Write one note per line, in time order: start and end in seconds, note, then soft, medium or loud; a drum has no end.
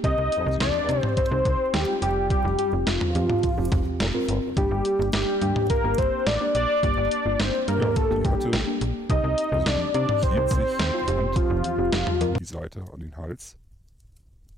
0.04 0.16 C2 loud
0.04 0.38 C4 medium
0.04 0.38 D#4 medium
0.04 0.38 G4 medium
0.04 0.57 D#5 loud
0.04 kick loud
0.04 closed hi-hat medium
0.18 0.30 C2 loud
0.32 closed hi-hat medium
0.46 0.58 C2 medium
0.46 0.81 C4 medium
0.46 0.81 D#4 medium
0.46 0.81 G4 medium
0.60 0.72 C2 loud
0.60 1.01 D5 loud
0.60 snare loud
0.60 closed hi-hat medium
0.89 1.00 C3 loud
0.89 1.23 C4 medium
0.89 1.23 D#4 medium
0.89 1.23 G4 medium
0.89 closed hi-hat medium
1.01 1.13 C5 loud
1.01 mid tom loud
1.17 1.75 C5 loud
1.17 kick loud
1.17 closed hi-hat medium
1.31 1.43 C2 loud
1.31 1.77 C4 medium
1.31 1.77 D#4 medium
1.31 1.77 G4 medium
1.45 1.57 C2 medium
1.45 kick loud
1.45 closed hi-hat medium
1.74 1.85 D#2 medium
1.74 2.01 G4 loud
1.74 snare loud
1.74 closed hi-hat medium
1.88 2.01 C4 medium
1.88 2.02 D#4 medium
1.88 2.01 F4 medium
2.02 2.37 F1 loud
2.02 2.59 C4 medium
2.02 2.59 F4 medium
2.02 2.28 G4 medium
2.02 2.59 G4 medium
2.02 closed hi-hat medium
2.30 2.57 G4 medium
2.30 kick loud
2.30 closed hi-hat medium
2.45 2.56 F1 loud
2.59 2.71 G4 medium
2.59 closed hi-hat medium
2.73 2.84 F1 medium
2.73 3.07 C4 medium
2.73 3.07 F4 medium
2.73 3.07 G4 medium
2.87 2.99 F1 loud
2.87 4.25 F4 medium
2.87 snare loud
2.87 closed hi-hat medium
3.01 mid tom medium
3.15 3.27 F2 medium
3.15 3.50 C4 medium
3.15 3.49 F4 medium
3.15 3.50 G4 medium
3.15 closed hi-hat medium
3.30 mid tom loud
3.43 kick medium
3.43 closed hi-hat medium
3.58 3.69 F1 medium
3.58 4.03 C4 medium
3.58 4.03 F4 medium
3.58 4.03 G4 medium
3.72 3.83 F1 loud
3.72 kick loud
3.72 closed hi-hat medium
3.72 mid tom medium
4.00 4.12 F1 medium
4.00 snare loud
4.00 closed hi-hat medium
4.14 4.49 C4 medium
4.14 4.49 F4 medium
4.14 4.49 A#4 medium
4.28 4.40 G1 medium
4.28 closed hi-hat medium
4.57 4.68 G1 loud
4.57 4.91 A#3 medium
4.57 4.91 D4 medium
4.57 4.91 G4 medium
4.57 5.10 G4 medium
4.57 kick loud
4.57 closed hi-hat medium
4.71 4.83 G1 medium
4.85 closed hi-hat medium
4.99 5.11 G1 medium
4.99 5.33 A#3 medium
4.99 5.33 D4 medium
4.99 5.33 G4 medium
5.13 5.25 G1 medium
5.13 5.66 G4 medium
5.13 snare loud
5.13 closed hi-hat medium
5.42 5.53 G2 loud
5.42 5.76 A#3 medium
5.42 5.76 D4 medium
5.42 5.76 G4 medium
5.42 closed hi-hat medium
5.56 mid tom medium
5.70 6.00 A#4 loud
5.70 kick loud
5.70 closed hi-hat medium
5.84 5.96 G1 medium
5.84 6.30 A#3 medium
5.84 6.30 D4 medium
5.84 6.30 G4 medium
5.98 6.10 G1 medium
5.98 6.28 C5 loud
5.98 kick loud
5.98 closed hi-hat medium
6.27 6.38 A1 loud
6.27 6.54 D5 loud
6.27 snare loud
6.27 closed hi-hat medium
6.41 6.75 A#3 medium
6.41 6.75 D4 medium
6.41 6.75 G4 medium
6.55 6.67 A#1 medium
6.55 7.41 D5 loud
6.55 closed hi-hat medium
6.83 6.95 G1 loud
6.83 7.17 A#3 medium
6.83 7.17 D4 medium
6.83 7.17 G4 medium
6.83 kick loud
6.83 closed hi-hat medium
6.97 7.09 G1 medium
7.11 closed hi-hat medium
7.26 7.37 G1 medium
7.26 7.60 A#3 medium
7.26 7.60 D4 medium
7.26 7.60 F4 medium
7.40 7.51 G1 loud
7.40 7.67 C5 loud
7.40 snare loud
7.40 closed hi-hat medium
7.68 7.80 G2 loud
7.68 8.02 A#3 medium
7.68 8.02 D4 medium
7.68 8.02 G4 medium
7.68 7.98 A#4 medium
7.68 closed hi-hat medium
7.82 mid tom medium
7.96 8.26 A4 loud
7.96 kick loud
7.96 closed hi-hat medium
8.11 8.22 G1 medium
8.11 8.56 A#3 medium
8.11 8.56 D4 medium
8.11 8.56 G4 medium
8.25 8.36 G1 loud
8.25 8.81 G4 medium
8.25 kick loud
8.25 closed hi-hat medium
8.53 8.65 A1 medium
8.53 snare loud
8.53 closed hi-hat medium
8.67 9.01 A#3 medium
8.67 9.01 D4 medium
8.67 9.01 G4 medium
8.81 8.93 A#1 medium
8.81 closed hi-hat medium
9.10 9.21 C2 loud
9.10 9.44 C4 medium
9.10 9.44 D#4 medium
9.10 9.44 G4 medium
9.10 9.68 D#5 loud
9.10 kick loud
9.10 closed hi-hat medium
9.24 9.35 C2 loud
9.38 closed hi-hat medium
9.52 9.64 C2 loud
9.52 9.86 C4 medium
9.52 9.86 D#4 medium
9.52 9.86 G4 medium
9.66 9.78 C2 loud
9.66 9.94 D5 loud
9.66 snare loud
9.66 closed hi-hat medium
9.94 10.06 C3 loud
9.94 10.29 C4 medium
9.94 10.29 D#4 medium
9.94 10.29 G4 medium
9.94 10.24 D5 loud
9.94 closed hi-hat medium
10.09 mid tom loud
10.23 11.38 C5 loud
10.23 kick loud
10.23 closed hi-hat medium
10.37 10.49 C2 loud
10.37 10.83 C4 medium
10.37 10.83 D#4 medium
10.37 10.83 G4 medium
10.51 10.63 C2 medium
10.51 kick loud
10.51 closed hi-hat medium
10.79 10.91 D#2 medium
10.79 snare loud
10.79 closed hi-hat medium
10.94 11.07 C4 medium
10.94 11.08 D#4 medium
10.94 11.07 F4 loud
11.08 11.43 F1 loud
11.08 11.65 C4 medium
11.08 11.65 F4 medium
11.08 11.65 G4 loud
11.08 closed hi-hat medium
11.36 12.38 F4 loud
11.36 kick loud
11.36 closed hi-hat medium
11.50 11.62 F1 loud
11.64 closed hi-hat medium
11.78 11.90 F1 medium
11.78 12.13 C4 medium
11.78 12.13 F4 medium
11.78 12.13 G4 medium
11.93 12.04 F1 loud
11.93 snare loud
11.93 closed hi-hat medium
12.07 mid tom medium
12.21 12.33 F2 loud
12.21 12.38 C4 medium
12.21 12.38 F4 medium
12.21 12.38 A#4 medium
12.21 closed hi-hat medium
12.35 mid tom loud